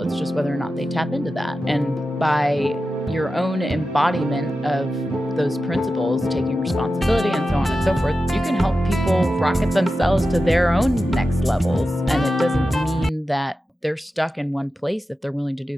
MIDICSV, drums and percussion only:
0, 0, Header, 1, 2, 480
1, 0, Start_track
1, 0, Key_signature, -1, "major"
1, 0, Tempo, 631579
1, 1257, Time_signature, 4, 2, 24, 8
1, 9948, End_track
2, 0, Start_track
2, 0, Title_t, "Drums"
2, 1380, Note_on_c, 9, 60, 54
2, 1456, Note_off_c, 9, 60, 0
2, 1496, Note_on_c, 9, 60, 54
2, 1572, Note_off_c, 9, 60, 0
2, 2088, Note_on_c, 9, 60, 38
2, 2164, Note_off_c, 9, 60, 0
2, 2334, Note_on_c, 9, 64, 74
2, 2410, Note_off_c, 9, 64, 0
2, 2814, Note_on_c, 9, 63, 54
2, 2814, Note_on_c, 9, 64, 85
2, 2890, Note_off_c, 9, 63, 0
2, 2890, Note_off_c, 9, 64, 0
2, 3055, Note_on_c, 9, 60, 42
2, 3131, Note_off_c, 9, 60, 0
2, 3297, Note_on_c, 9, 60, 57
2, 3373, Note_off_c, 9, 60, 0
2, 3416, Note_on_c, 9, 60, 58
2, 3492, Note_off_c, 9, 60, 0
2, 4019, Note_on_c, 9, 60, 43
2, 4095, Note_off_c, 9, 60, 0
2, 4368, Note_on_c, 9, 63, 73
2, 4444, Note_off_c, 9, 63, 0
2, 4738, Note_on_c, 9, 63, 55
2, 4814, Note_off_c, 9, 63, 0
2, 4844, Note_on_c, 9, 64, 65
2, 4920, Note_off_c, 9, 64, 0
2, 5094, Note_on_c, 9, 36, 108
2, 5100, Note_on_c, 9, 69, 33
2, 5170, Note_off_c, 9, 36, 0
2, 5176, Note_off_c, 9, 69, 0
2, 5332, Note_on_c, 9, 45, 81
2, 5337, Note_on_c, 9, 69, 77
2, 5408, Note_off_c, 9, 45, 0
2, 5413, Note_off_c, 9, 69, 0
2, 5462, Note_on_c, 9, 69, 41
2, 5538, Note_off_c, 9, 69, 0
2, 5574, Note_on_c, 9, 37, 112
2, 5579, Note_on_c, 9, 69, 36
2, 5650, Note_off_c, 9, 37, 0
2, 5655, Note_off_c, 9, 69, 0
2, 5814, Note_on_c, 9, 36, 96
2, 5820, Note_on_c, 9, 69, 80
2, 5890, Note_off_c, 9, 36, 0
2, 5896, Note_off_c, 9, 69, 0
2, 5934, Note_on_c, 9, 45, 76
2, 5939, Note_on_c, 9, 69, 44
2, 6010, Note_off_c, 9, 45, 0
2, 6015, Note_off_c, 9, 69, 0
2, 6055, Note_on_c, 9, 36, 108
2, 6056, Note_on_c, 9, 69, 33
2, 6131, Note_off_c, 9, 36, 0
2, 6132, Note_off_c, 9, 69, 0
2, 6296, Note_on_c, 9, 69, 74
2, 6372, Note_off_c, 9, 69, 0
2, 6417, Note_on_c, 9, 69, 49
2, 6493, Note_off_c, 9, 69, 0
2, 6534, Note_on_c, 9, 37, 97
2, 6534, Note_on_c, 9, 45, 81
2, 6539, Note_on_c, 9, 69, 30
2, 6610, Note_off_c, 9, 37, 0
2, 6610, Note_off_c, 9, 45, 0
2, 6615, Note_off_c, 9, 69, 0
2, 6778, Note_on_c, 9, 69, 76
2, 6854, Note_off_c, 9, 69, 0
2, 6898, Note_on_c, 9, 69, 50
2, 6974, Note_off_c, 9, 69, 0
2, 7014, Note_on_c, 9, 36, 120
2, 7018, Note_on_c, 9, 69, 34
2, 7090, Note_off_c, 9, 36, 0
2, 7094, Note_off_c, 9, 69, 0
2, 7133, Note_on_c, 9, 45, 82
2, 7209, Note_off_c, 9, 45, 0
2, 7260, Note_on_c, 9, 69, 89
2, 7336, Note_off_c, 9, 69, 0
2, 7383, Note_on_c, 9, 69, 46
2, 7459, Note_off_c, 9, 69, 0
2, 7496, Note_on_c, 9, 37, 110
2, 7501, Note_on_c, 9, 69, 35
2, 7572, Note_off_c, 9, 37, 0
2, 7577, Note_off_c, 9, 69, 0
2, 7735, Note_on_c, 9, 36, 109
2, 7736, Note_on_c, 9, 45, 76
2, 7741, Note_on_c, 9, 69, 78
2, 7811, Note_off_c, 9, 36, 0
2, 7812, Note_off_c, 9, 45, 0
2, 7817, Note_off_c, 9, 69, 0
2, 7863, Note_on_c, 9, 69, 43
2, 7939, Note_off_c, 9, 69, 0
2, 7976, Note_on_c, 9, 36, 120
2, 7984, Note_on_c, 9, 69, 36
2, 8052, Note_off_c, 9, 36, 0
2, 8060, Note_off_c, 9, 69, 0
2, 8216, Note_on_c, 9, 36, 105
2, 8224, Note_on_c, 9, 69, 80
2, 8292, Note_off_c, 9, 36, 0
2, 8300, Note_off_c, 9, 69, 0
2, 8338, Note_on_c, 9, 45, 85
2, 8343, Note_on_c, 9, 69, 49
2, 8414, Note_off_c, 9, 45, 0
2, 8419, Note_off_c, 9, 69, 0
2, 8459, Note_on_c, 9, 37, 107
2, 8465, Note_on_c, 9, 69, 33
2, 8535, Note_off_c, 9, 37, 0
2, 8541, Note_off_c, 9, 69, 0
2, 8707, Note_on_c, 9, 69, 83
2, 8783, Note_off_c, 9, 69, 0
2, 8830, Note_on_c, 9, 69, 50
2, 8906, Note_off_c, 9, 69, 0
2, 8938, Note_on_c, 9, 36, 116
2, 8946, Note_on_c, 9, 45, 73
2, 8951, Note_on_c, 9, 69, 36
2, 9014, Note_off_c, 9, 36, 0
2, 9022, Note_off_c, 9, 45, 0
2, 9027, Note_off_c, 9, 69, 0
2, 9188, Note_on_c, 9, 69, 93
2, 9264, Note_off_c, 9, 69, 0
2, 9311, Note_on_c, 9, 69, 42
2, 9387, Note_off_c, 9, 69, 0
2, 9425, Note_on_c, 9, 37, 112
2, 9430, Note_on_c, 9, 69, 36
2, 9501, Note_off_c, 9, 37, 0
2, 9506, Note_off_c, 9, 69, 0
2, 9541, Note_on_c, 9, 45, 76
2, 9617, Note_off_c, 9, 45, 0
2, 9658, Note_on_c, 9, 36, 103
2, 9665, Note_on_c, 9, 69, 80
2, 9734, Note_off_c, 9, 36, 0
2, 9741, Note_off_c, 9, 69, 0
2, 9785, Note_on_c, 9, 69, 45
2, 9861, Note_off_c, 9, 69, 0
2, 9898, Note_on_c, 9, 36, 107
2, 9909, Note_on_c, 9, 69, 35
2, 9948, Note_off_c, 9, 36, 0
2, 9948, Note_off_c, 9, 69, 0
2, 9948, End_track
0, 0, End_of_file